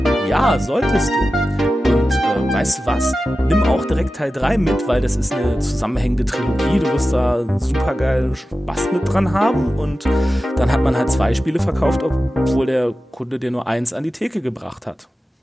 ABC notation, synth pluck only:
X:1
M:4/4
L:1/16
Q:1/4=117
K:Cm
V:1 name="Synth pluck"
[B,DFGB]4 z2 [B,DFGB] [B,DFGB]4 z [B,DFGB]2 [B,CEGB]2 | z [B,CEGc]6 z4 z [B,CEGB]3 z | z4 [DFG=B]4 z [DFGd]6 z | z [CEGB] z [CEGB] z [CEGB]4- [CEGB] z2 [CEGB]4 |
z4 [DFGB]4 z [DFGB]4- [DFGB] [CEGB]2 | z [CEGB] z [CEGB] z [CEGB]4- [CEGB] z2 [CEGc]4 | [CEGB]2 z12 z2 |]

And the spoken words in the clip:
ja, solltest du. Und äh, weißt du was? nimm auch direkt Teil 3 mit, weil das ist eine zusammenhängende Trilogie. Du wirst da super geil Spaß mit dran haben. Und dann hat man halt zwei Spiele verkauft, obwohl der Kunde dir nur eins an die Theke gebracht hat.